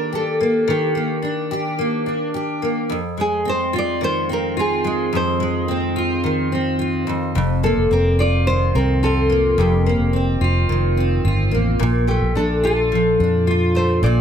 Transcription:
0.00 0.67 D#3 medium
0.00 0.39 A#3 medium
0.00 1.21 D4 medium
0.00 0.11 G4 medium
0.00 0.14 A#4 medium
0.13 1.50 G4 medium
0.13 0.70 A4 medium
0.41 0.94 A#3 medium
0.68 2.93 D#3 medium
0.68 1.76 G4 medium
0.95 1.77 A#3 medium
1.22 2.05 D4 soft
1.51 2.33 G4 medium
1.79 2.61 A#3 medium
2.06 2.95 D4 medium
2.34 2.95 G4 medium
2.62 2.96 A#3 medium
2.90 5.11 F2 medium
3.17 4.83 G#3 medium
3.17 3.48 G#4 medium
3.45 4.29 C4 medium
3.49 3.74 C5 medium
3.73 4.56 F4 medium
3.79 4.04 D5 medium
4.01 6.23 D#3 medium
4.01 4.29 C5 medium
4.29 5.68 C4 medium
4.29 4.60 A#4 medium
4.57 5.95 F4 medium
4.57 5.10 G#4 medium
4.84 5.39 G#3 medium
5.13 7.06 F2 medium
5.13 6.22 C5 medium
5.40 7.13 G#3 medium
5.68 6.52 C4 medium
5.96 6.79 F4 medium
6.24 7.38 D#3 medium
6.52 7.66 C4 medium
6.79 8.18 F4 medium
7.07 7.34 F2 medium
7.35 7.74 F1 medium
7.35 9.57 F2 medium
7.63 9.29 A#3 medium
7.63 7.92 A4 medium
7.77 7.90 F1 medium
7.91 8.70 F1 medium
7.91 8.74 C4 soft
7.91 8.20 A#4 medium
8.19 9.02 F4 medium
8.19 8.47 D5 medium
8.47 10.68 D#3 medium
8.47 8.75 C5 medium
8.75 9.54 C2 medium
8.75 10.12 C4 soft
8.75 9.03 A#4 medium
9.03 10.41 F4 medium
9.03 9.59 A4 medium
9.30 9.86 A#3 medium
9.58 9.96 F1 medium
9.58 11.80 F2 medium
9.58 10.66 G4 medium
9.86 11.51 A#3 medium
9.99 10.37 F1 medium
10.13 10.96 C4 medium
10.41 10.66 F1 medium
10.41 11.24 F4 medium
10.69 11.20 F1 loud
10.69 11.86 D#3 medium
10.97 11.86 C4 medium
11.24 11.50 G1 medium
11.24 12.63 F4 medium
11.51 11.78 A1 medium
11.51 12.07 A#3 medium
11.79 12.18 A#1 medium
11.79 14.02 A#2 medium
12.07 13.74 A3 medium
12.07 12.36 G4 medium
12.22 12.35 A#1 medium
12.35 13.15 A#1 medium
12.35 13.20 D4 medium
12.35 12.62 A4 medium
12.63 13.46 F4 medium
12.63 13.78 A4 medium
12.92 14.20 F3 medium
13.20 13.99 F2 medium
13.20 14.20 D4 medium
13.47 14.20 F4 medium
13.75 14.20 A3 medium
13.75 14.03 C5 medium
14.02 14.20 A#1 loud
14.02 14.20 A#2 medium
14.02 14.20 D5 medium

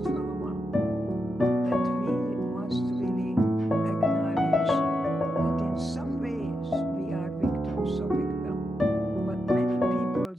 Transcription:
0.00 1.37 D2 soft
0.00 0.40 F#3 soft
0.00 1.43 G#4 medium
0.05 1.37 D3 soft
0.05 0.70 F#4 medium
0.41 1.06 F#3 soft
0.73 1.39 A2 soft
0.73 1.39 D5 medium
1.08 1.40 F#3 soft
1.40 2.05 B2 medium
1.40 2.36 F#4 medium
1.40 1.75 D5 medium
1.72 2.37 F#3 soft
1.72 2.03 C#5 medium
2.06 2.69 B2 soft
2.06 3.01 D4 soft
2.06 3.01 B4 medium
2.38 3.02 F#3 soft
2.71 3.35 B2 medium
3.03 3.35 F#3 soft
3.37 5.34 A2 medium
3.70 4.36 E3 soft
3.70 4.05 C#5 medium
4.03 4.70 C#4 soft
4.03 4.38 E5 medium
4.37 5.03 E3 soft
4.37 4.54 F#5 medium
4.53 4.71 E5 medium
4.69 6.02 C#4 soft
4.69 5.01 C#5 medium
5.04 5.71 E3 soft
5.04 5.22 D5 medium
5.21 5.34 C#5 medium
5.36 7.40 E2 medium
5.36 7.05 E4 soft
5.36 7.04 C#5 medium
5.72 6.38 E3 soft
6.05 6.71 C#4 soft
6.40 7.07 E3 soft
6.72 7.40 C#4 soft
6.72 7.39 E5 medium
7.08 7.42 E3 soft
7.43 9.44 D2 medium
7.77 8.47 F#3 soft
7.77 8.10 G#4 medium
8.10 9.44 D3 soft
8.10 8.82 F#4 medium
8.48 9.14 F#3 soft
8.80 9.47 A2 soft
8.80 9.44 D5 medium
9.15 9.48 F#3 soft
9.48 10.13 B2 medium
9.48 10.25 F#4 medium
9.48 9.79 D5 medium
9.82 10.25 F#3 soft
9.82 10.15 C#5 medium
10.15 10.25 B2 soft
10.15 10.25 D4 medium
10.15 10.25 B4 medium

